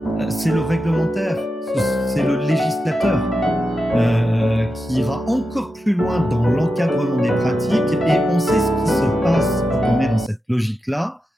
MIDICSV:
0, 0, Header, 1, 2, 480
1, 0, Start_track
1, 0, Key_signature, 2, "major"
1, 0, Tempo, 443459
1, 542, Time_signature, 3, 2, 24, 8
1, 1491, Tempo, 411805
1, 3891, Tempo, 487013
1, 4851, Tempo, 549451
1, 5811, Tempo, 493827
1, 6291, Tempo, 437637
1, 7731, Tempo, 394737
1, 9651, Tempo, 452830
1, 10131, Tempo, 505051
1, 11001, End_track
2, 0, Start_track
2, 0, Title_t, "Grand piano"
2, 0, Program_c, 0, 0
2, 0, Control_c, 0, 64, 127
2, 0, Note_on_c, 0, 78, 65
2, 52, Note_on_c, 0, 57, 33
2, 54, Note_on_c, 0, 33, 43
2, 64, Control_c, 0, 64, 0
2, 64, Note_on_c, 0, 61, 31
2, 64, Note_on_c, 0, 64, 30
2, 288, Note_off_c, 0, 78, 0
2, 294, Control_c, 0, 64, 127
2, 499, Note_off_c, 0, 57, 0
2, 505, Note_off_c, 0, 61, 0
2, 505, Note_off_c, 0, 64, 0
2, 529, Note_off_c, 0, 33, 0
2, 535, Note_on_c, 0, 69, 59
2, 553, Control_c, 0, 64, 0
2, 554, Note_on_c, 0, 38, 43
2, 751, Control_c, 0, 64, 127
2, 1001, Note_on_c, 0, 71, 61
2, 1004, Note_off_c, 0, 38, 0
2, 1009, Note_off_c, 0, 69, 0
2, 1021, Control_c, 0, 64, 0
2, 1024, Note_on_c, 0, 57, 36
2, 1029, Note_on_c, 0, 62, 33
2, 1035, Note_on_c, 0, 66, 36
2, 1369, Note_off_c, 0, 71, 0
2, 1373, Note_on_c, 0, 73, 55
2, 1483, Note_on_c, 0, 74, 64
2, 1490, Note_off_c, 0, 73, 0
2, 1836, Note_on_c, 0, 73, 64
2, 1844, Note_off_c, 0, 74, 0
2, 1922, Note_off_c, 0, 57, 0
2, 1924, Note_off_c, 0, 62, 0
2, 1927, Note_off_c, 0, 66, 0
2, 1952, Note_on_c, 0, 72, 73
2, 1956, Note_off_c, 0, 73, 0
2, 1970, Note_on_c, 0, 36, 51
2, 2141, Control_c, 0, 64, 127
2, 2432, Note_off_c, 0, 36, 0
2, 2435, Note_on_c, 0, 74, 73
2, 2437, Note_off_c, 0, 72, 0
2, 2453, Note_on_c, 0, 57, 39
2, 2460, Control_c, 0, 64, 0
2, 2461, Note_on_c, 0, 62, 41
2, 2465, Note_on_c, 0, 66, 44
2, 2803, Note_on_c, 0, 76, 72
2, 2812, Note_off_c, 0, 74, 0
2, 2909, Note_on_c, 0, 78, 81
2, 2930, Note_off_c, 0, 76, 0
2, 3275, Note_off_c, 0, 78, 0
2, 3280, Note_on_c, 0, 76, 78
2, 3361, Note_off_c, 0, 57, 0
2, 3365, Note_off_c, 0, 62, 0
2, 3367, Note_off_c, 0, 66, 0
2, 3386, Note_on_c, 0, 74, 83
2, 3398, Note_off_c, 0, 76, 0
2, 3410, Note_on_c, 0, 35, 57
2, 3410, Note_on_c, 0, 55, 45
2, 3420, Note_on_c, 0, 62, 42
2, 3427, Note_on_c, 0, 67, 41
2, 3618, Control_c, 0, 64, 127
2, 3751, Note_on_c, 0, 76, 72
2, 3752, Note_off_c, 0, 74, 0
2, 3848, Note_off_c, 0, 55, 0
2, 3853, Note_off_c, 0, 62, 0
2, 3856, Note_off_c, 0, 67, 0
2, 3876, Note_on_c, 0, 78, 79
2, 3880, Note_off_c, 0, 35, 0
2, 3886, Note_off_c, 0, 76, 0
2, 3893, Note_on_c, 0, 52, 41
2, 3897, Note_on_c, 0, 35, 56
2, 3904, Note_on_c, 0, 62, 36
2, 3905, Control_c, 0, 64, 0
2, 3906, Note_on_c, 0, 68, 37
2, 4112, Control_c, 0, 64, 127
2, 4223, Note_on_c, 0, 76, 68
2, 4230, Note_off_c, 0, 78, 0
2, 4316, Note_off_c, 0, 52, 0
2, 4321, Note_off_c, 0, 62, 0
2, 4322, Note_off_c, 0, 68, 0
2, 4343, Note_off_c, 0, 35, 0
2, 4347, Note_off_c, 0, 76, 0
2, 4348, Note_on_c, 0, 73, 64
2, 4364, Note_on_c, 0, 33, 48
2, 4365, Note_on_c, 0, 52, 35
2, 4366, Control_c, 0, 64, 0
2, 4369, Note_on_c, 0, 57, 36
2, 4379, Note_on_c, 0, 69, 37
2, 4570, Control_c, 0, 64, 127
2, 4817, Note_off_c, 0, 52, 0
2, 4819, Note_off_c, 0, 57, 0
2, 4822, Note_off_c, 0, 73, 0
2, 4824, Note_off_c, 0, 69, 0
2, 4836, Note_on_c, 0, 73, 63
2, 4841, Note_off_c, 0, 33, 0
2, 4855, Note_on_c, 0, 38, 43
2, 4862, Control_c, 0, 64, 0
2, 5083, Control_c, 0, 64, 127
2, 5318, Note_on_c, 0, 74, 41
2, 5323, Note_off_c, 0, 38, 0
2, 5329, Note_off_c, 0, 73, 0
2, 5337, Note_on_c, 0, 54, 27
2, 5340, Note_on_c, 0, 57, 29
2, 5344, Note_on_c, 0, 69, 33
2, 5802, Note_off_c, 0, 74, 0
2, 5826, Control_c, 0, 64, 0
2, 6253, Note_off_c, 0, 54, 0
2, 6254, Note_off_c, 0, 57, 0
2, 6257, Note_off_c, 0, 69, 0
2, 6276, Note_on_c, 0, 69, 68
2, 6289, Note_on_c, 0, 66, 51
2, 6292, Note_on_c, 0, 38, 50
2, 6296, Note_on_c, 0, 26, 45
2, 6477, Control_c, 0, 64, 127
2, 6753, Note_off_c, 0, 66, 0
2, 6770, Note_on_c, 0, 71, 68
2, 6774, Note_off_c, 0, 38, 0
2, 6776, Note_off_c, 0, 26, 0
2, 6780, Note_off_c, 0, 69, 0
2, 6788, Note_on_c, 0, 67, 46
2, 6799, Note_on_c, 0, 50, 40
2, 6801, Note_on_c, 0, 54, 39
2, 6805, Control_c, 0, 64, 0
2, 6807, Note_on_c, 0, 62, 38
2, 7131, Note_off_c, 0, 67, 0
2, 7139, Note_on_c, 0, 73, 62
2, 7148, Note_off_c, 0, 71, 0
2, 7238, Note_off_c, 0, 50, 0
2, 7239, Note_off_c, 0, 54, 0
2, 7242, Note_off_c, 0, 62, 0
2, 7250, Note_on_c, 0, 74, 69
2, 7260, Note_on_c, 0, 69, 55
2, 7268, Note_off_c, 0, 73, 0
2, 7272, Note_on_c, 0, 50, 39
2, 7273, Note_on_c, 0, 54, 40
2, 7277, Note_on_c, 0, 62, 43
2, 7586, Note_on_c, 0, 73, 69
2, 7590, Note_off_c, 0, 69, 0
2, 7609, Note_off_c, 0, 74, 0
2, 7685, Note_off_c, 0, 50, 0
2, 7686, Note_off_c, 0, 54, 0
2, 7688, Note_off_c, 0, 62, 0
2, 7697, Note_on_c, 0, 71, 74
2, 7709, Note_on_c, 0, 66, 59
2, 7713, Note_off_c, 0, 73, 0
2, 7720, Note_on_c, 0, 23, 51
2, 7720, Note_on_c, 0, 35, 55
2, 7933, Control_c, 0, 64, 127
2, 8174, Note_off_c, 0, 66, 0
2, 8199, Note_off_c, 0, 71, 0
2, 8200, Note_off_c, 0, 23, 0
2, 8200, Note_off_c, 0, 35, 0
2, 8205, Note_on_c, 0, 74, 74
2, 8217, Note_on_c, 0, 71, 59
2, 8226, Note_on_c, 0, 50, 44
2, 8229, Note_on_c, 0, 54, 43
2, 8235, Note_on_c, 0, 62, 46
2, 8561, Note_off_c, 0, 71, 0
2, 8573, Note_on_c, 0, 76, 80
2, 8581, Note_off_c, 0, 74, 0
2, 8660, Note_off_c, 0, 50, 0
2, 8662, Note_off_c, 0, 54, 0
2, 8665, Note_off_c, 0, 62, 0
2, 8674, Note_on_c, 0, 78, 86
2, 8689, Note_on_c, 0, 74, 68
2, 8698, Note_off_c, 0, 76, 0
2, 8700, Note_on_c, 0, 50, 47
2, 8704, Note_on_c, 0, 54, 49
2, 8706, Note_on_c, 0, 62, 50
2, 8717, Control_c, 0, 64, 0
2, 9113, Note_off_c, 0, 50, 0
2, 9115, Note_off_c, 0, 54, 0
2, 9116, Note_off_c, 0, 62, 0
2, 9121, Note_off_c, 0, 74, 0
2, 9138, Note_on_c, 0, 69, 90
2, 9146, Note_off_c, 0, 78, 0
2, 9155, Note_on_c, 0, 37, 64
2, 9156, Note_on_c, 0, 64, 64
2, 9162, Note_on_c, 0, 25, 60
2, 9365, Control_c, 0, 64, 127
2, 9613, Note_off_c, 0, 64, 0
2, 9633, Note_off_c, 0, 37, 0
2, 9633, Note_on_c, 0, 71, 78
2, 9636, Note_off_c, 0, 25, 0
2, 9639, Note_off_c, 0, 69, 0
2, 9639, Note_on_c, 0, 67, 65
2, 9654, Note_on_c, 0, 52, 46
2, 9660, Note_on_c, 0, 61, 52
2, 9662, Note_on_c, 0, 57, 47
2, 9977, Note_off_c, 0, 67, 0
2, 9997, Note_on_c, 0, 73, 75
2, 10000, Note_off_c, 0, 71, 0
2, 10090, Note_off_c, 0, 52, 0
2, 10093, Note_off_c, 0, 61, 0
2, 10094, Note_off_c, 0, 57, 0
2, 10117, Note_on_c, 0, 74, 82
2, 10124, Note_on_c, 0, 71, 63
2, 10126, Note_off_c, 0, 73, 0
2, 10132, Note_on_c, 0, 35, 57
2, 10132, Note_on_c, 0, 50, 44
2, 10137, Note_on_c, 0, 23, 51
2, 10138, Note_on_c, 0, 55, 43
2, 10140, Control_c, 0, 64, 0
2, 10145, Note_on_c, 0, 62, 44
2, 10355, Control_c, 0, 64, 127
2, 10453, Note_off_c, 0, 71, 0
2, 10468, Note_on_c, 0, 76, 69
2, 10475, Note_off_c, 0, 74, 0
2, 10563, Note_off_c, 0, 50, 0
2, 10566, Note_off_c, 0, 55, 0
2, 10570, Note_off_c, 0, 62, 0
2, 10586, Note_on_c, 0, 78, 75
2, 10587, Note_off_c, 0, 35, 0
2, 10590, Note_off_c, 0, 23, 0
2, 10594, Note_off_c, 0, 76, 0
2, 10603, Note_on_c, 0, 74, 57
2, 10605, Note_on_c, 0, 33, 57
2, 10608, Note_on_c, 0, 45, 50
2, 10613, Control_c, 0, 64, 0
2, 10784, Control_c, 0, 64, 127
2, 11001, Note_off_c, 0, 33, 0
2, 11001, Note_off_c, 0, 45, 0
2, 11001, Note_off_c, 0, 74, 0
2, 11001, Note_off_c, 0, 78, 0
2, 11001, End_track
0, 0, End_of_file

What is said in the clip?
euh, c'est le réglementaire, c'est le législateur euh, qui ira encore plus loin dans l'encadrement des pratiques et on sait ce qui se passe quand on est dans cette logique-là.